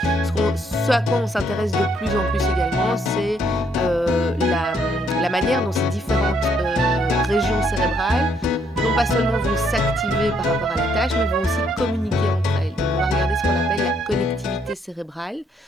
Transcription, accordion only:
X:1
M:4/4
L:1/8
Q:"Swing" 1/4=179
K:E
V:1 name="Accordion"
g z6 z | z2 f d c2 f2- | f z6 z | z2 g e d2 g2- |
g z3 (3e f e d g | a f g =f ^f g a g- | g z3 b g e B | [K:A] c d e =f e G B e |
=f2 e c d f z2 | z4 z f g g- | g4 z3 =c |]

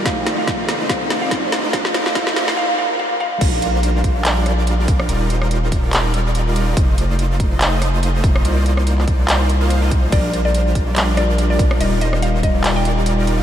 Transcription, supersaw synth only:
X:1
M:4/4
L:1/16
Q:"Swing 16ths" 1/4=143
K:Bb
V:1 name="Supersaw synth"
[A,EFe]2 [A,EFcd]4- [A,EFcd] [A,EFce] [A,E]2 [A,EFcd]4- [A,EFcd] [A,EFce] | [A,EFc]2 [A,EFcd]2 [A,EFce]2 [A,EFcd]2 z8 | [G,DFBd]2 [G,DFBc]4- [G,DFBc] [G,DFBd]3 [G,DFBd]4 B2 | [G,EFBd]2 [G,EFBc]4- [G,EFBc] [G,EFBd]3 [G,EFBd]4 [G,EFBd]2 |
[A,EF]2 [A,EFcd]4- [A,EFcd] [A,EFce]3 [A,EFce]4 [A,EFce]2 | [B,EFcd]2 [B,EFcd]4- [B,EFcd] [B,EFcd]3 z [B,EFcf]2 [B,EFce]3 | [G,DFBd]2 [G,DFBc]4- [G,DFBc] [G,DFBd]3 [G,DFBd]4 [DB]2 | [G,EFBd]2 [G,EFBc]4- [G,EFBc] [G,EFBd]3 [G,EFBd]4 [G,EFBd]2 |]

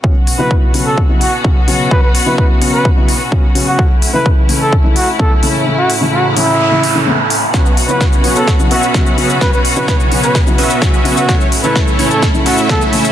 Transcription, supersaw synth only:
X:1
M:4/4
L:1/16
Q:1/4=128
K:Amix
V:1 name="Supersaw synth"
z16 | z16 | z16 | z16 |
[B,CFBc]2 z [B,CFBc]4 [B,CFBc]2 z [B,CFBe]3 [B,CFBe]3 | [B,CFBc]2 z [B,CFBc]4 [B,CFBc]2 z [B,CFBe]3 [B,CFBe]3 | [A,CEAc]2 z [A,CEAc]4 [A,CEAc]2 z [A,CEAe]3 [A,CEAe]3 |]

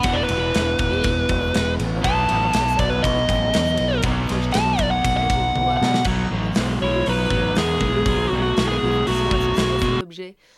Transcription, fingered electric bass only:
X:1
M:4/4
L:1/8
Q:1/4=120
K:Bmix
V:1 name="Fingered electric bass" clef=bass
E,,, E,,, E,,, E,,, E,,, E,,, E,,, A,,, | B,,, A,,, B,,, B,,, B,,, A,,, E,, B,,, | B,,, B,,, B,,, B,,, B,,, B,,, B,,, B,, | B,,, A,,, B,,, B,,, B,,, A,,, E,, B,,, |
B,,, B,,, B,,, B,,, B,,, B,,, B,,, B,, |]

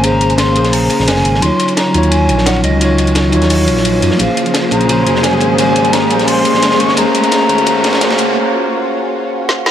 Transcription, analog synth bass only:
X:1
M:4/4
L:1/16
Q:1/4=173
K:Ebdor
V:1 name="Analog synth bass" clef=bass
A,,,6 B,,,4 z B,,, F,,,2 A,,,2 | E,, z4 z E,,4 B,,,4 D,,2- | D,,6 E,,4 B,,,4 G,, z | B,,, z4 z B,,,4 F,,,4 A,,,2- |
A,,,6 B,,,4 z B,,, F,,,2 A,,,2 | E,, z4 z E,,4 B,,,4 D,,2 | z16 |]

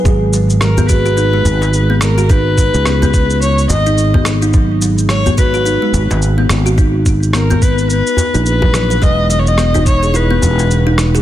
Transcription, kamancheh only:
X:1
M:4/4
L:1/16
Q:"Swing 16ths" 1/4=107
K:G#m
V:1 name="Kamancheh"
z4 A2 B8 A2 | B8 c2 d4 z2 | z4 c2 B6 z4 | z4 A2 B2 B4 B4 |
d2 d/2 c/2 d3 c2 B6 z2 |]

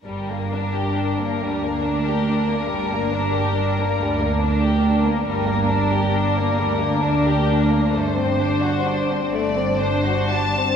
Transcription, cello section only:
X:1
M:6/8
L:1/8
Q:3/8=45
K:Gm
V:1 name="Cello section" clef=bass
G,,3 D,,3 | G,,3 D,,3 | G,,3 D,,3 | G,,3 G,,3 |]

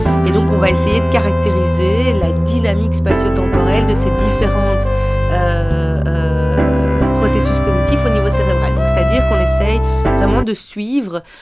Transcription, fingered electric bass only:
X:1
M:4/4
L:1/16
Q:1/4=69
K:C
V:1 name="Fingered electric bass" clef=bass
E,,3 E,, E,,6 E,,4 F,,,2 | G,,,3 G,,, G,,,6 D,,6 | C,,3 C,, C,,6 C,,4 G,,,2 |]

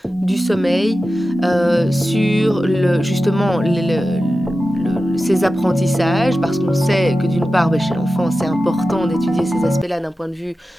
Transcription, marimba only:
X:1
M:4/4
L:1/16
Q:"Swing 16ths" 1/4=122
K:F#m
V:1 name="Marimba"
F, z B, z C A, z F, E z B, F, z A, C, z | E F, z C F z C, A, z F, A, z A, E, z A, | F, z B, z C A, z F, E z B, F, z A, C, z | E F, z C F z C, A, z F, A, z A, E, z A, |
F, z B, z C A, z F, E z B, F, z A, C, z |]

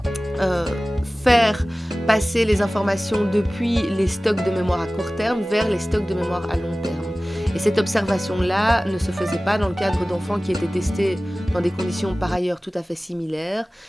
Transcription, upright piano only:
X:1
M:4/4
L:1/16
Q:"Swing 16ths" 1/4=97
K:F#m
V:1 name="Upright piano"
c6 z8 z2 | z4 B4 c4 e4 | c4 B4 B6 z2 | z4 B4 c3 d e3 f |
a12 z4 |]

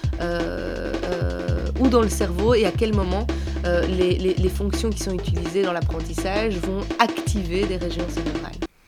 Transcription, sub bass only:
X:1
M:4/4
L:1/8
Q:1/4=166
K:C#m
V:1 name="Sub bass" clef=bass
F,,,3 F,,,3 z2 | C,,3 C,,3 z2 | C,,3 C,,3 z2 | C,,3 G,,,3 z2 |
G,,,3 G,,,3 z2 | G,,,3 G,,,3 D,,, F,,, |]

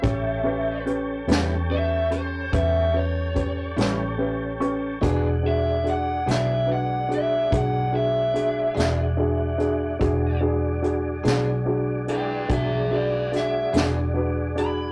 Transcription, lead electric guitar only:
X:1
M:12/8
L:1/8
Q:3/8=48
K:Edor
V:1 name="Lead electric guitar"
e2 z2 e =c e ^c4 z | z e f e f e f e4- e- | e z4 [Bg] [^Ge] [Bd] e z2 b |]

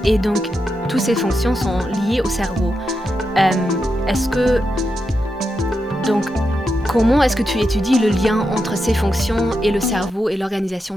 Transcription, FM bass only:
X:1
M:4/4
L:1/8
Q:"Swing 16ths" 1/4=95
K:Am
V:1 name="FM bass" clef=bass
G,,, z3 B,,, B,,, z D,,, | A,,, z3 E,,,2 E,,,2 | A,,, z3 D,, C,, A,,,2 | G,,, z3 D,,2 D,,,2 |]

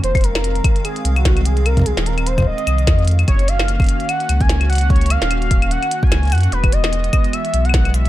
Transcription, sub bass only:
X:1
M:4/4
L:1/16
Q:"Swing 16ths" 1/4=148
K:Gblyd
V:1 name="Sub bass" clef=bass
F,,,6 z4 C,,6- | C,,3 E,,,6 z C,,2 F,,4 | G,,,6 z4 D,,6- | D,,3 E,,,6 z3 D,,2 G,,2 |
=E,,,6 z4 =B,,,6 |]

